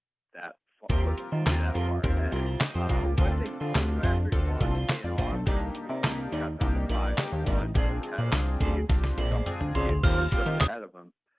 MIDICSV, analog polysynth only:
0, 0, Header, 1, 2, 480
1, 0, Start_track
1, 0, Tempo, 571429
1, 752, Time_signature, 4, 2, 24, 8
1, 8975, End_track
2, 0, Start_track
2, 0, Title_t, "Analog polysynth"
2, 0, Program_c, 0, 90
2, 752, Note_on_c, 0, 60, 80
2, 754, Note_on_c, 0, 65, 80
2, 756, Note_on_c, 0, 67, 77
2, 758, Note_on_c, 0, 70, 85
2, 1083, Note_off_c, 0, 60, 0
2, 1084, Note_off_c, 0, 65, 0
2, 1085, Note_off_c, 0, 67, 0
2, 1086, Note_off_c, 0, 70, 0
2, 1232, Note_on_c, 0, 60, 87
2, 1235, Note_on_c, 0, 65, 79
2, 1235, Note_on_c, 0, 67, 65
2, 1239, Note_on_c, 0, 70, 92
2, 1563, Note_off_c, 0, 60, 0
2, 1564, Note_off_c, 0, 65, 0
2, 1564, Note_off_c, 0, 67, 0
2, 1566, Note_off_c, 0, 70, 0
2, 1709, Note_on_c, 0, 60, 97
2, 1711, Note_on_c, 0, 65, 73
2, 1712, Note_on_c, 0, 67, 70
2, 1716, Note_on_c, 0, 70, 85
2, 2041, Note_off_c, 0, 60, 0
2, 2042, Note_off_c, 0, 65, 0
2, 2043, Note_off_c, 0, 67, 0
2, 2045, Note_off_c, 0, 70, 0
2, 2194, Note_on_c, 0, 75, 70
2, 2199, Note_on_c, 0, 67, 53
2, 2307, Note_off_c, 0, 75, 0
2, 2309, Note_off_c, 0, 67, 0
2, 2312, Note_on_c, 0, 72, 73
2, 2316, Note_on_c, 0, 63, 59
2, 2426, Note_off_c, 0, 72, 0
2, 2428, Note_off_c, 0, 63, 0
2, 2430, Note_on_c, 0, 70, 66
2, 2435, Note_on_c, 0, 62, 63
2, 2545, Note_off_c, 0, 70, 0
2, 2547, Note_off_c, 0, 62, 0
2, 2554, Note_on_c, 0, 67, 64
2, 2557, Note_on_c, 0, 58, 54
2, 2670, Note_on_c, 0, 60, 88
2, 2672, Note_on_c, 0, 62, 78
2, 2673, Note_on_c, 0, 65, 74
2, 2675, Note_on_c, 0, 69, 88
2, 2781, Note_off_c, 0, 67, 0
2, 2782, Note_off_c, 0, 58, 0
2, 3002, Note_off_c, 0, 60, 0
2, 3002, Note_off_c, 0, 62, 0
2, 3003, Note_off_c, 0, 65, 0
2, 3004, Note_off_c, 0, 69, 0
2, 3149, Note_on_c, 0, 60, 80
2, 3151, Note_on_c, 0, 62, 67
2, 3154, Note_on_c, 0, 65, 76
2, 3155, Note_on_c, 0, 67, 83
2, 3481, Note_off_c, 0, 60, 0
2, 3482, Note_off_c, 0, 62, 0
2, 3484, Note_off_c, 0, 65, 0
2, 3484, Note_off_c, 0, 67, 0
2, 3627, Note_on_c, 0, 60, 87
2, 3630, Note_on_c, 0, 62, 75
2, 3632, Note_on_c, 0, 65, 82
2, 3633, Note_on_c, 0, 69, 101
2, 3960, Note_off_c, 0, 60, 0
2, 3962, Note_off_c, 0, 62, 0
2, 3963, Note_off_c, 0, 65, 0
2, 3963, Note_off_c, 0, 69, 0
2, 4115, Note_on_c, 0, 72, 72
2, 4227, Note_off_c, 0, 72, 0
2, 4233, Note_on_c, 0, 74, 74
2, 4236, Note_on_c, 0, 65, 65
2, 4346, Note_off_c, 0, 74, 0
2, 4348, Note_off_c, 0, 65, 0
2, 4351, Note_on_c, 0, 72, 64
2, 4465, Note_off_c, 0, 72, 0
2, 4472, Note_on_c, 0, 69, 58
2, 4477, Note_on_c, 0, 60, 55
2, 4583, Note_on_c, 0, 58, 81
2, 4585, Note_on_c, 0, 62, 76
2, 4588, Note_on_c, 0, 63, 81
2, 4590, Note_on_c, 0, 67, 88
2, 4700, Note_off_c, 0, 69, 0
2, 4702, Note_off_c, 0, 60, 0
2, 4918, Note_off_c, 0, 58, 0
2, 4919, Note_off_c, 0, 62, 0
2, 4920, Note_off_c, 0, 63, 0
2, 4922, Note_off_c, 0, 67, 0
2, 5066, Note_on_c, 0, 58, 84
2, 5068, Note_on_c, 0, 62, 81
2, 5069, Note_on_c, 0, 63, 76
2, 5072, Note_on_c, 0, 67, 86
2, 5400, Note_off_c, 0, 58, 0
2, 5401, Note_off_c, 0, 62, 0
2, 5401, Note_off_c, 0, 63, 0
2, 5403, Note_off_c, 0, 67, 0
2, 5545, Note_on_c, 0, 58, 89
2, 5547, Note_on_c, 0, 62, 79
2, 5550, Note_on_c, 0, 63, 81
2, 5553, Note_on_c, 0, 67, 98
2, 5879, Note_off_c, 0, 58, 0
2, 5880, Note_off_c, 0, 62, 0
2, 5882, Note_off_c, 0, 63, 0
2, 5883, Note_off_c, 0, 67, 0
2, 6026, Note_on_c, 0, 58, 76
2, 6028, Note_on_c, 0, 62, 73
2, 6030, Note_on_c, 0, 63, 82
2, 6033, Note_on_c, 0, 67, 103
2, 6360, Note_off_c, 0, 58, 0
2, 6361, Note_off_c, 0, 62, 0
2, 6361, Note_off_c, 0, 63, 0
2, 6363, Note_off_c, 0, 67, 0
2, 6503, Note_on_c, 0, 60, 81
2, 6506, Note_on_c, 0, 62, 75
2, 6509, Note_on_c, 0, 65, 70
2, 6513, Note_on_c, 0, 68, 86
2, 6838, Note_off_c, 0, 60, 0
2, 6839, Note_off_c, 0, 62, 0
2, 6841, Note_off_c, 0, 65, 0
2, 6843, Note_off_c, 0, 68, 0
2, 6987, Note_on_c, 0, 60, 85
2, 6988, Note_on_c, 0, 62, 80
2, 6992, Note_on_c, 0, 65, 73
2, 6994, Note_on_c, 0, 68, 79
2, 7320, Note_off_c, 0, 60, 0
2, 7321, Note_off_c, 0, 62, 0
2, 7322, Note_off_c, 0, 65, 0
2, 7324, Note_off_c, 0, 68, 0
2, 7466, Note_on_c, 0, 60, 78
2, 7468, Note_on_c, 0, 62, 80
2, 7471, Note_on_c, 0, 65, 74
2, 7471, Note_on_c, 0, 67, 95
2, 7800, Note_off_c, 0, 60, 0
2, 7801, Note_off_c, 0, 62, 0
2, 7802, Note_off_c, 0, 65, 0
2, 7802, Note_off_c, 0, 67, 0
2, 7947, Note_on_c, 0, 60, 89
2, 7948, Note_on_c, 0, 62, 79
2, 7950, Note_on_c, 0, 65, 78
2, 7952, Note_on_c, 0, 68, 102
2, 8280, Note_off_c, 0, 60, 0
2, 8280, Note_off_c, 0, 62, 0
2, 8282, Note_off_c, 0, 65, 0
2, 8283, Note_off_c, 0, 68, 0
2, 8425, Note_on_c, 0, 58, 87
2, 8429, Note_on_c, 0, 60, 76
2, 8429, Note_on_c, 0, 65, 76
2, 8434, Note_on_c, 0, 67, 94
2, 8594, Note_off_c, 0, 58, 0
2, 8596, Note_off_c, 0, 60, 0
2, 8596, Note_off_c, 0, 65, 0
2, 8598, Note_off_c, 0, 67, 0
2, 8666, Note_on_c, 0, 58, 71
2, 8667, Note_on_c, 0, 60, 70
2, 8670, Note_on_c, 0, 65, 67
2, 8672, Note_on_c, 0, 67, 85
2, 8834, Note_off_c, 0, 58, 0
2, 8835, Note_off_c, 0, 60, 0
2, 8836, Note_off_c, 0, 65, 0
2, 8837, Note_off_c, 0, 67, 0
2, 8908, Note_on_c, 0, 58, 74
2, 8911, Note_on_c, 0, 60, 77
2, 8912, Note_on_c, 0, 65, 82
2, 8916, Note_on_c, 0, 67, 96
2, 8975, Note_off_c, 0, 58, 0
2, 8975, Note_off_c, 0, 60, 0
2, 8975, Note_off_c, 0, 65, 0
2, 8975, Note_off_c, 0, 67, 0
2, 8975, End_track
0, 0, End_of_file